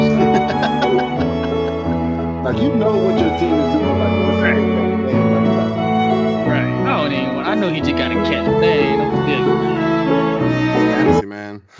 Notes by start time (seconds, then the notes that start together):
Already playing: D2 D3 A3 F#4 D5
0.17 F#4 A4 F#5
0.50 D2 B3 G#5
0.82 F#4 B4 F#5
1.16 E2 E3 C#4 A4 E5
1.51 A4 E5
1.84 E2 B3 G#4
2.18 G#4 E5
2.51 A2 A3 A4 C#5
2.84 A4 E5
3.16 E2 B3 G#4 F#5
3.50 G#4 E5
3.82 F#2 F#3 A3 D5
3.89 C#5
3.95 D5
4.16 F#3
4.47 F#4 D5
4.80 F#4
5.11 A1 E3 A3 F#4 C#5
5.45 F#3 E5
5.77 E3 A3 F#4 E5 F#5
6.10 F#4 E5
6.44 B1 F#3 B3 F#4 D#5
6.79 F#3
7.13 B3 D#5
7.47 D#4 F#4 D#5
7.79 E2 E3 E4 E5 G#5
8.15 G#3 E4 B4
8.45 C#2 E3 A4 A5
8.79 A3 E4 G#4 A4 G#5
9.12 C#2 E3 F#4 F#5 A5
9.46 A3 E4 A4
9.77 E3 E4 E5 A5
10.08 A3 C#4 E4 A4 C#5
10.40 B1 F#3 D#4 D#5 A5
10.74 A3 F#4 B4
11.06 E2 E3 G#4 G#5 B5
11.14 A4